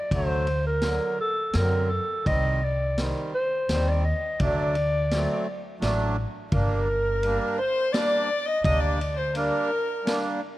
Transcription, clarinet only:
Already playing: D5
0.12 C5
0.67 A#4
1.21 A4
1.56 A#4
1.90 A4
2.27 D#5
2.64 D5
3.34 C5
3.88 D5
4.05 D#5
4.40 D5
6.53 A#4
7.58 C5
7.92 D5
8.48 D#5
8.65 D#5
8.81 D5
9.18 C5
9.37 A#4

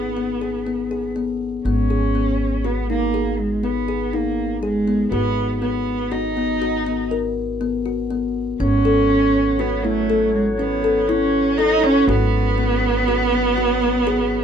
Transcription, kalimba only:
0.17 B3
0.41 G#4
0.67 B3
0.91 G#4
1.16 B3
1.66 B3
1.90 G#4
2.15 B3
2.65 F#4
2.90 D#4
3.14 G#4
3.63 B3
3.88 G#4
4.13 D#4
4.63 G#4
4.88 B3
5.12 F#4
5.62 B3
6.12 F#4
6.37 B3
6.62 F#4
6.86 B3
7.11 A#4
7.61 B3
7.86 F#4
8.10 B3
8.60 C#4
8.85 A4
9.10 C#4
9.59 F#4
9.84 E4
10.10 A4
10.59 C#4
10.84 A4
11.09 E4
11.59 A4
11.84 C#4
12.09 F#4
12.58 B3
13.08 F#4
13.33 B3
13.58 F#4
13.82 B3
14.07 G#4

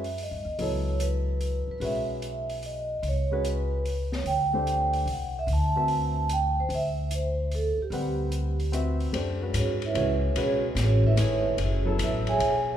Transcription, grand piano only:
0.59 F#3 B3 E4 A4
1.81 G#3 C#4 F#4 B4
3.31 G#3 C#4 F#4 B4
4.53 A3 D4 G4 C5
5.76 C4 F#4 B4 E5
7.92 G3 C4 B4 F#5
8.72 C4 F#4 B4 E5
9.13 A3 D4 G4 C5
9.41 G#3 C#4 F#4 B4
9.94 G#3 C#4 F#4 C#5
10.36 G#3 C#4 F#4 B4
11.16 A3 E4 G#4 C#5
11.85 F#3 B3 E4 A4

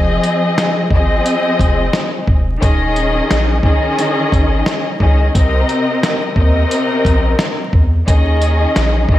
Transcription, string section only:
Already playing: F3 C4 G#4 D#5
0.93 F3 C4 G#4 D#5
2.60 D#3 C#4 G#4 D#5
3.63 D#3 C#4 G#4 D#5
5.00 D#3 C#4 G#4 D#5
5.34 C3 C4 A#4 D#5
6.36 C3 C4 A#4 D#5
8.07 D#3 C#4 G#4 D#5
9.11 D#3 C#4 G#4 D#5

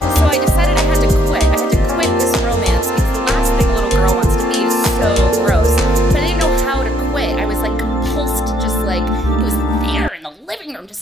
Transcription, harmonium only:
Already playing: A#3 D4 D#4 G4
0.30 A#3 D#4
0.35 G4
1.71 A#3 C4 F4
1.75 A5
2.81 A#3 C4 F4 A5
4.21 A#3 C4 F4
4.25 A5
5.32 A#3 C4 F4 A5
6.26 A#3 C4 F4 A5
6.71 C4 D4 F4
6.75 A4
9.21 A#3 D4 D#4
9.25 G4

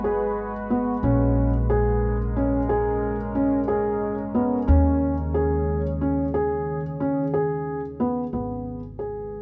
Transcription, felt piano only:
0.04 G#4
0.70 B3
1.04 C#4
1.70 G#4
2.36 C#4
2.69 G#4
3.35 C#4
3.68 G#4
4.34 B3
4.68 C#4
5.34 G#4
6.01 C#4
6.34 G#4
7.00 C#4
7.34 G#4
8.00 B3
8.33 B3
8.99 G#4

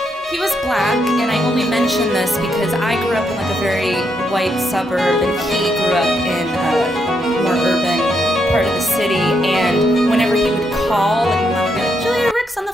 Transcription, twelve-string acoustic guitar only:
0.77 G#2 D#3 G#3 B3 D#4 A#4
0.91 G#3 B3 D#4 A#4
1.02 G#3 B3 D#4 A#4
1.18 G#3 B3 D#4 A#4
1.29 G#2 D#3 G#3 B3 D#4 A#4
1.45 G#3 B3 D#4 A#4
1.57 G#3 B3 D#4 A#4
1.72 G#3 B3 D#4 A#4
1.83 C#3 E3 C#4 D#4 G#4
1.97 C#4 D#4 G#4
2.08 E3 C#4 D#4 G#4
2.24 C#4 D#4 G#4
2.35 C#3 E3 C#4 D#4 G#4
2.50 C#4 D#4 G#4
2.61 E3 C#4 D#4 G#4
2.76 C#4 D#4 G#4
2.87 F#2 C#3 F#3 A#3 C#4 A#4
3.02 F#3 A#3 C#4 A#4
3.14 F#3 A#3 C#4 A#4
3.30 F#3 A#3 C#4 A#4
3.40 F#2 C#3 F#3 A#3 C#4 A#4
3.55 F#3 A#3 C#4 A#4
3.67 F#3 A#3 C#4 A#4
3.81 F#3 A#3 C#4 A#4
3.92 B2 F#3 C#4 D#4 F#4
4.07 C#4 D#4 F#4
4.18 F#3 C#4 D#4 F#4
4.34 C#4 D#4 F#4
4.45 B2 F#3 C#4 D#4 F#4
4.60 C#4 D#4 F#4
4.71 F#3 C#4 D#4 F#4
4.87 C#4 D#4 F#4
4.98 C#3 E3 C#4 D#4 G#4
5.12 C#4 D#4 G#4
5.24 E3 C#4 D#4 G#4
5.39 C#4 D#4 G#4
5.50 C#3 E3 C#4 D#4 G#4
5.65 C#4 D#4 G#4
5.75 E3 C#4 D#4 G#4
5.91 C#4 D#4 G#4
6.02 B2 F#3 C#4 D#4 F#4
6.17 C#4 D#4 F#4
6.28 F#3 C#4 D#4 F#4
6.43 C#4 D#4 F#4
6.54 B2 F#3 C#4 D#4 F#4
6.69 C#4 D#4 F#4
6.79 F#3 C#4 D#4 F#4
6.94 C#4 D#4 F#4
7.06 E3 B3 E4 F#4
7.20 B3 E4 F#4
7.31 E3 B3 E4 F#4
7.46 B3 E4 F#4
7.56 E3 B3 E4 F#4
7.71 B3 E4 F#4
7.82 E3 B3 E4 F#4
7.98 B3 E4 F#4
8.09 F#2 C#3 F#3 A#3 C#4 A#4
8.25 F#3 A#3 C#4 A#4
8.36 F#3 A#3 C#4 A#4
8.52 F#3 A#3 C#4 A#4
8.63 F#2 C#3 F#3 A#3 C#4 A#4
8.77 F#3 A#3 C#4 A#4
8.89 F#3 A#3 C#4 A#4
9.04 F#3 A#3 C#4 A#4
9.14 G#2 D#3 G#3 B3 D#4 A#4
9.29 G#3 B3 D#4 A#4
9.39 G#3 B3 D#4 A#4
9.55 G#3 B3 D#4 A#4
9.66 G#2 D#3 G#3 B3 D#4 A#4
9.81 G#3 B3 D#4 A#4
9.92 G#3 B3 D#4 A#4
10.07 G#3 B3 D#4 A#4
10.18 C#3 E3 C#4 D#4 G#4
10.33 C#4 D#4 G#4
10.44 E3 C#4 D#4 G#4
10.59 C#4 D#4 G#4
10.71 C#3 E3 C#4 D#4 G#4
10.85 C#4 D#4 G#4
10.96 E3 C#4 D#4 G#4
11.11 C#4 D#4 G#4
11.23 F#2 C#3 F#3 A#3 C#4 A#4
11.38 F#3 A#3 C#4 A#4
11.50 F#3 A#3 C#4 A#4
11.64 F#3 A#3 C#4 A#4
11.75 F#2 C#3 F#3 A#3 C#4 A#4
11.91 F#3 A#3 C#4 A#4
12.01 F#3 A#3 C#4 A#4
12.16 F#3 A#3 C#4 A#4
12.26 B2 F#3 C#4 D#4

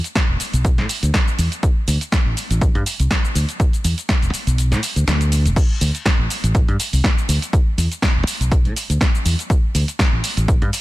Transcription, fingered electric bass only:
0.29 E1
0.53 B1
0.78 A2
1.03 D2
1.39 E2
1.88 D2
2.26 A1
2.50 A1
2.75 G2
3.00 C2
3.35 D2
3.84 E2
4.22 E1
4.34 muted fingered electric bass stroke
4.47 B1
4.71 A2
4.96 D2
5.07 D2
5.45 E1
5.81 D2
6.19 A1
6.44 A1
6.68 G2
6.93 C2
7.29 D2
7.78 E2
8.16 E1
8.40 B1
8.65 A2
8.90 D2
9.25 E2
9.75 D2
10.13 A1
10.37 A1
10.62 G2

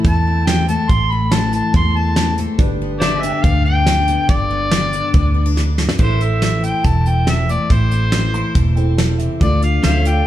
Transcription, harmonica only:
0.06 A5
0.47 G5
0.69 A5
0.90 C6
1.11 B5
1.33 A5
1.54 A5
1.76 C6
1.96 A5
2.99 D5
3.22 E5
3.42 F5
3.65 G5
4.29 D5
6.02 C5
6.23 E5
6.44 E5
6.64 G5
6.85 A5
7.08 G5
7.30 E5
7.51 D5
7.72 C5
9.42 D5
9.63 F5
9.84 F5
10.07 G5

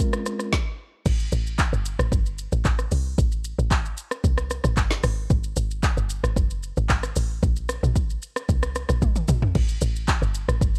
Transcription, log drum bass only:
1.06 A1
1.32 A1
1.73 G1
1.99 A1
2.12 G1
2.52 A1
2.65 A1
2.92 C2
3.18 A1
3.59 A1
4.24 C2
4.64 A1
4.77 G1
5.04 G#1
5.30 G#1
5.57 G#1
5.97 G1
6.24 G#1
6.36 F#1
6.77 G#1
6.90 G#1
7.16 A1
7.43 A#1
7.83 A#1
8.49 C2
8.89 A#1
9.02 A1
9.29 A#1
9.55 A1
9.82 A1
10.22 G1
10.48 A1
10.61 G1

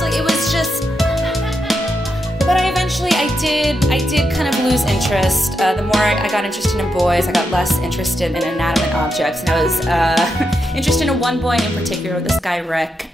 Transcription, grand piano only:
Already playing: C#5
0.28 C#5
0.99 E5
1.70 E5
2.41 C#5
3.11 B4
5.59 A4
5.94 B4
6.12 C#5
6.29 B4
6.65 A4
6.83 G#4
7.18 F#4
7.36 A4
7.53 B4
8.34 C5
8.42 C#5
8.77 D#5
8.95 F#5
9.12 D#5
9.47 B4
9.65 F#4
10.00 B4
10.18 B4
10.35 F#5
12.30 E5

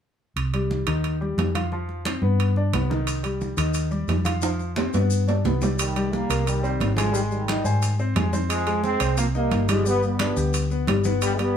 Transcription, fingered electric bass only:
0.36 C2
0.87 D#2
1.37 F2
2.22 G2
2.73 C2
3.57 D#2
4.08 F2
4.94 G2
5.44 C2
6.29 C2
6.80 G#1
7.64 G#2
8.15 F2
9.01 C2
9.51 G1
10.37 D2
10.87 G1

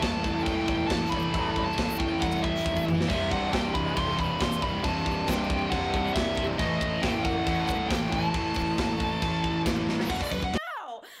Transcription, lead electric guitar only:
0.02 A5
0.43 G5
0.66 G5
0.87 A5
1.09 B5
1.65 A5
1.98 G5
2.21 F#5
2.43 E5
3.09 E5
3.31 F#5
3.53 G5
3.74 B5
3.98 C6
4.20 B5
4.42 C6
4.63 B5
4.84 A5
5.28 G5
5.70 F#5
6.14 E5
6.59 D#5
7.02 G5
7.24 F#5
7.66 F#5
7.89 G5
8.12 A5
10.10 F#5
10.22 D5
10.32 B4
10.44 F#5

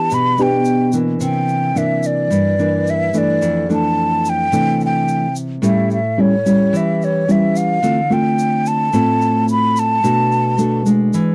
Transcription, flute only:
Already playing: A5
0.14 B5
0.42 G5
1.22 G5
1.78 E5
2.06 D5
2.90 E5
3.18 D5
3.73 A5
4.29 G5
4.86 G5
5.65 E5
5.93 E5
6.21 C#5
6.77 E5
7.04 C#5
7.31 E5
7.57 F5
8.13 G5
8.68 A5
9.51 B5
9.79 A5

